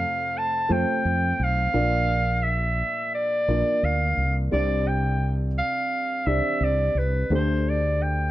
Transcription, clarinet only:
0, 0, Header, 1, 2, 480
1, 0, Start_track
1, 0, Key_signature, 0, "major"
1, 0, Tempo, 693642
1, 1209, Time_signature, 4, 2, 24, 8
1, 5748, End_track
2, 0, Start_track
2, 0, Title_t, "Clarinet"
2, 0, Program_c, 0, 71
2, 0, Note_on_c, 0, 77, 100
2, 262, Note_on_c, 0, 81, 98
2, 273, Note_off_c, 0, 77, 0
2, 499, Note_on_c, 0, 79, 103
2, 510, Note_off_c, 0, 81, 0
2, 994, Note_on_c, 0, 77, 105
2, 1005, Note_off_c, 0, 79, 0
2, 1679, Note_on_c, 0, 76, 92
2, 1690, Note_off_c, 0, 77, 0
2, 2163, Note_off_c, 0, 76, 0
2, 2177, Note_on_c, 0, 74, 92
2, 2662, Note_on_c, 0, 77, 92
2, 2673, Note_off_c, 0, 74, 0
2, 3018, Note_off_c, 0, 77, 0
2, 3135, Note_on_c, 0, 74, 89
2, 3376, Note_on_c, 0, 79, 86
2, 3386, Note_off_c, 0, 74, 0
2, 3670, Note_off_c, 0, 79, 0
2, 3862, Note_on_c, 0, 77, 93
2, 4336, Note_on_c, 0, 76, 87
2, 4347, Note_off_c, 0, 77, 0
2, 4594, Note_on_c, 0, 74, 82
2, 4604, Note_off_c, 0, 76, 0
2, 4830, Note_on_c, 0, 71, 79
2, 4841, Note_off_c, 0, 74, 0
2, 5063, Note_off_c, 0, 71, 0
2, 5087, Note_on_c, 0, 72, 84
2, 5324, Note_on_c, 0, 74, 80
2, 5334, Note_off_c, 0, 72, 0
2, 5553, Note_on_c, 0, 79, 80
2, 5564, Note_off_c, 0, 74, 0
2, 5748, Note_off_c, 0, 79, 0
2, 5748, End_track
0, 0, End_of_file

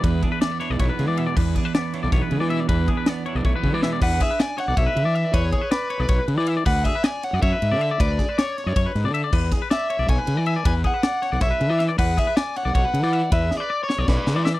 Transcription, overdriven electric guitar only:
0, 0, Header, 1, 2, 480
1, 0, Start_track
1, 0, Tempo, 379507
1, 48, Time_signature, 7, 3, 24, 8
1, 18462, End_track
2, 0, Start_track
2, 0, Title_t, "Overdriven electric guitar"
2, 0, Program_c, 0, 29
2, 5098, Note_on_c, 0, 78, 103
2, 5335, Note_off_c, 0, 78, 0
2, 5344, Note_on_c, 0, 76, 98
2, 5578, Note_off_c, 0, 76, 0
2, 5585, Note_on_c, 0, 80, 114
2, 5812, Note_off_c, 0, 80, 0
2, 5817, Note_on_c, 0, 78, 100
2, 6042, Note_off_c, 0, 78, 0
2, 6047, Note_on_c, 0, 76, 94
2, 6750, Note_on_c, 0, 73, 99
2, 6784, Note_off_c, 0, 76, 0
2, 7228, Note_off_c, 0, 73, 0
2, 7233, Note_on_c, 0, 71, 81
2, 7904, Note_off_c, 0, 71, 0
2, 8431, Note_on_c, 0, 78, 109
2, 8657, Note_off_c, 0, 78, 0
2, 8668, Note_on_c, 0, 76, 101
2, 8906, Note_off_c, 0, 76, 0
2, 8911, Note_on_c, 0, 80, 120
2, 9158, Note_off_c, 0, 80, 0
2, 9158, Note_on_c, 0, 78, 100
2, 9383, Note_off_c, 0, 78, 0
2, 9388, Note_on_c, 0, 76, 94
2, 10126, Note_on_c, 0, 74, 96
2, 10135, Note_off_c, 0, 76, 0
2, 10608, Note_off_c, 0, 74, 0
2, 10613, Note_on_c, 0, 73, 79
2, 11276, Note_off_c, 0, 73, 0
2, 12297, Note_on_c, 0, 76, 103
2, 12772, Note_off_c, 0, 76, 0
2, 12777, Note_on_c, 0, 80, 107
2, 13475, Note_off_c, 0, 80, 0
2, 13490, Note_on_c, 0, 80, 121
2, 13553, Note_off_c, 0, 80, 0
2, 13745, Note_on_c, 0, 78, 104
2, 14442, Note_off_c, 0, 78, 0
2, 14447, Note_on_c, 0, 76, 91
2, 14947, Note_off_c, 0, 76, 0
2, 15167, Note_on_c, 0, 78, 101
2, 15414, Note_off_c, 0, 78, 0
2, 15414, Note_on_c, 0, 76, 89
2, 15646, Note_off_c, 0, 76, 0
2, 15651, Note_on_c, 0, 80, 119
2, 15871, Note_off_c, 0, 80, 0
2, 15905, Note_on_c, 0, 78, 102
2, 16852, Note_off_c, 0, 78, 0
2, 16857, Note_on_c, 0, 76, 101
2, 17163, Note_off_c, 0, 76, 0
2, 17169, Note_on_c, 0, 74, 81
2, 17493, Note_off_c, 0, 74, 0
2, 17498, Note_on_c, 0, 73, 79
2, 17814, Note_off_c, 0, 73, 0
2, 17816, Note_on_c, 0, 71, 78
2, 17819, Note_on_c, 0, 74, 66
2, 18262, Note_off_c, 0, 71, 0
2, 18316, Note_off_c, 0, 74, 0
2, 18462, End_track
0, 0, End_of_file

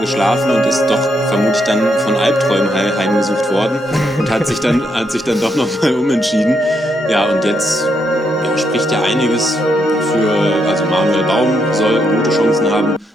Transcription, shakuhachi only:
0, 0, Header, 1, 2, 480
1, 0, Start_track
1, 0, Tempo, 855920
1, 34, Time_signature, 3, 2, 24, 8
1, 1474, Tempo, 874636
1, 3394, Tempo, 862069
1, 7201, End_track
2, 0, Start_track
2, 0, Title_t, "Shakuhachi"
2, 0, Program_c, 0, 77
2, 47, Note_on_c, 0, 73, 93
2, 760, Note_on_c, 0, 75, 98
2, 769, Note_off_c, 0, 73, 0
2, 1007, Note_on_c, 0, 73, 92
2, 1015, Note_off_c, 0, 75, 0
2, 1485, Note_on_c, 0, 72, 84
2, 1493, Note_off_c, 0, 73, 0
2, 2439, Note_off_c, 0, 72, 0
2, 2921, Note_on_c, 0, 70, 76
2, 3394, Note_on_c, 0, 75, 92
2, 3403, Note_off_c, 0, 70, 0
2, 3882, Note_off_c, 0, 75, 0
2, 3882, Note_on_c, 0, 75, 76
2, 3909, Note_on_c, 0, 73, 83
2, 3915, Note_off_c, 0, 75, 0
2, 4120, Note_on_c, 0, 72, 90
2, 4129, Note_off_c, 0, 73, 0
2, 5170, Note_off_c, 0, 72, 0
2, 5320, Note_on_c, 0, 72, 73
2, 5347, Note_on_c, 0, 70, 79
2, 5353, Note_off_c, 0, 72, 0
2, 5657, Note_off_c, 0, 70, 0
2, 5799, Note_on_c, 0, 75, 76
2, 5817, Note_on_c, 0, 73, 83
2, 5822, Note_off_c, 0, 75, 0
2, 6020, Note_off_c, 0, 73, 0
2, 6044, Note_on_c, 0, 73, 79
2, 6267, Note_off_c, 0, 73, 0
2, 6267, Note_on_c, 0, 73, 78
2, 6293, Note_on_c, 0, 72, 85
2, 6298, Note_off_c, 0, 73, 0
2, 6750, Note_on_c, 0, 69, 78
2, 6758, Note_off_c, 0, 72, 0
2, 6828, Note_off_c, 0, 69, 0
2, 6828, Note_on_c, 0, 70, 78
2, 7201, Note_off_c, 0, 70, 0
2, 7201, End_track
0, 0, End_of_file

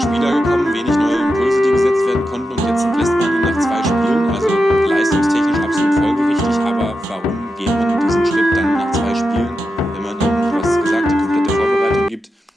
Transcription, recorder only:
0, 0, Header, 1, 2, 480
1, 0, Start_track
1, 0, Tempo, 424328
1, 33, Time_signature, 6, 3, 24, 8
1, 13667, End_track
2, 0, Start_track
2, 0, Title_t, "Recorder"
2, 0, Program_c, 0, 74
2, 34, Note_on_c, 0, 58, 75
2, 369, Note_on_c, 0, 62, 74
2, 386, Note_off_c, 0, 58, 0
2, 496, Note_off_c, 0, 62, 0
2, 503, Note_on_c, 0, 65, 85
2, 728, Note_off_c, 0, 65, 0
2, 735, Note_on_c, 0, 64, 93
2, 802, Note_off_c, 0, 64, 0
2, 983, Note_on_c, 0, 62, 87
2, 1211, Note_off_c, 0, 62, 0
2, 1237, Note_on_c, 0, 62, 82
2, 1288, Note_on_c, 0, 64, 64
2, 1305, Note_off_c, 0, 62, 0
2, 1356, Note_on_c, 0, 62, 92
2, 1373, Note_off_c, 0, 64, 0
2, 1492, Note_on_c, 0, 67, 92
2, 1509, Note_off_c, 0, 62, 0
2, 2443, Note_off_c, 0, 67, 0
2, 2950, Note_on_c, 0, 58, 80
2, 3318, Note_on_c, 0, 62, 80
2, 3335, Note_off_c, 0, 58, 0
2, 3420, Note_on_c, 0, 65, 85
2, 3437, Note_off_c, 0, 62, 0
2, 3654, Note_on_c, 0, 64, 89
2, 3671, Note_off_c, 0, 65, 0
2, 4004, Note_off_c, 0, 64, 0
2, 4016, Note_on_c, 0, 62, 89
2, 4114, Note_on_c, 0, 60, 83
2, 4131, Note_off_c, 0, 62, 0
2, 4354, Note_off_c, 0, 60, 0
2, 4378, Note_on_c, 0, 58, 88
2, 4869, Note_off_c, 0, 58, 0
2, 4991, Note_on_c, 0, 69, 76
2, 5068, Note_on_c, 0, 67, 107
2, 5085, Note_off_c, 0, 69, 0
2, 5518, Note_off_c, 0, 67, 0
2, 5525, Note_on_c, 0, 64, 90
2, 5779, Note_on_c, 0, 62, 95
2, 5796, Note_off_c, 0, 64, 0
2, 6263, Note_on_c, 0, 64, 91
2, 6280, Note_off_c, 0, 62, 0
2, 6404, Note_off_c, 0, 64, 0
2, 6411, Note_on_c, 0, 64, 74
2, 6500, Note_on_c, 0, 62, 93
2, 6517, Note_off_c, 0, 64, 0
2, 6968, Note_off_c, 0, 62, 0
2, 6975, Note_on_c, 0, 62, 82
2, 7207, Note_off_c, 0, 62, 0
2, 7248, Note_on_c, 0, 58, 77
2, 7744, Note_off_c, 0, 58, 0
2, 8661, Note_on_c, 0, 58, 83
2, 9029, Note_on_c, 0, 62, 84
2, 9046, Note_off_c, 0, 58, 0
2, 9143, Note_on_c, 0, 65, 100
2, 9160, Note_off_c, 0, 62, 0
2, 9389, Note_off_c, 0, 65, 0
2, 9405, Note_on_c, 0, 64, 103
2, 9772, Note_on_c, 0, 62, 91
2, 9789, Note_off_c, 0, 64, 0
2, 9902, Note_on_c, 0, 60, 79
2, 9919, Note_off_c, 0, 62, 0
2, 10034, Note_off_c, 0, 60, 0
2, 10034, Note_on_c, 0, 60, 63
2, 10138, Note_on_c, 0, 58, 79
2, 10155, Note_off_c, 0, 60, 0
2, 10667, Note_off_c, 0, 58, 0
2, 11547, Note_on_c, 0, 58, 87
2, 11886, Note_off_c, 0, 58, 0
2, 11897, Note_on_c, 0, 62, 85
2, 11955, Note_off_c, 0, 62, 0
2, 12019, Note_on_c, 0, 65, 91
2, 12242, Note_off_c, 0, 65, 0
2, 12249, Note_on_c, 0, 64, 101
2, 12485, Note_on_c, 0, 62, 97
2, 12502, Note_off_c, 0, 64, 0
2, 12740, Note_off_c, 0, 62, 0
2, 12755, Note_on_c, 0, 62, 85
2, 12978, Note_off_c, 0, 62, 0
2, 12987, Note_on_c, 0, 67, 100
2, 13667, Note_off_c, 0, 67, 0
2, 13667, End_track
0, 0, End_of_file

